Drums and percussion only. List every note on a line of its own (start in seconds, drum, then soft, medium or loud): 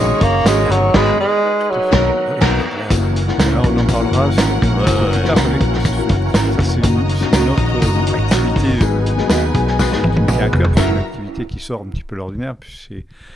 0.21 kick loud
0.21 closed hi-hat medium
0.46 snare loud
0.46 closed hi-hat loud
0.46 tambourine loud
0.71 closed hi-hat medium
0.94 kick loud
0.94 snare loud
0.94 crash medium
1.93 kick loud
1.93 snare loud
2.41 kick loud
2.41 snare loud
2.41 crash medium
2.90 kick loud
2.90 closed hi-hat loud
2.90 tambourine medium
3.16 closed hi-hat medium
3.28 snare soft
3.39 snare loud
3.39 closed hi-hat medium
3.39 tambourine medium
3.64 kick loud
3.64 closed hi-hat medium
3.77 snare soft
3.89 kick medium
3.89 closed hi-hat medium
3.89 tambourine medium
4.13 closed hi-hat medium
4.38 snare loud
4.38 closed hi-hat loud
4.38 tambourine medium
4.62 kick loud
4.62 closed hi-hat medium
4.87 kick loud
4.87 closed hi-hat loud
4.87 tambourine medium
5.13 closed hi-hat medium
5.25 snare soft
5.36 snare loud
5.36 closed hi-hat medium
5.36 tambourine medium
5.61 kick loud
5.61 closed hi-hat medium
5.73 snare soft
5.85 kick loud
5.85 closed hi-hat medium
5.85 tambourine medium
6.09 kick loud
6.09 closed hi-hat medium
6.34 snare loud
6.34 closed hi-hat loud
6.34 tambourine medium
6.59 kick medium
6.59 closed hi-hat medium
6.83 kick loud
6.83 closed hi-hat loud
6.83 tambourine medium
7.09 closed hi-hat medium
7.21 snare soft
7.32 snare loud
7.32 closed hi-hat medium
7.32 tambourine loud
7.57 kick loud
7.57 closed hi-hat medium
7.82 kick medium
7.82 closed hi-hat medium
7.82 tambourine medium
8.07 closed hi-hat medium
8.31 snare loud
8.31 closed hi-hat loud
8.31 tambourine medium
8.56 kick loud
8.56 open hi-hat medium
8.81 kick loud
8.81 closed hi-hat loud
8.81 tambourine medium
9.06 closed hi-hat medium
9.18 snare soft
9.29 snare loud
9.29 closed hi-hat medium
9.29 tambourine medium
9.54 kick loud
9.54 closed hi-hat medium
9.67 snare soft
9.79 kick medium
9.79 snare medium
9.79 tambourine medium
9.92 snare medium
10.04 high tom medium
10.17 high tom medium
10.28 mid tom medium
10.28 tambourine medium
10.53 floor tom loud
10.65 floor tom medium
10.77 kick medium
10.77 snare loud
10.77 ride bell medium
10.77 tambourine medium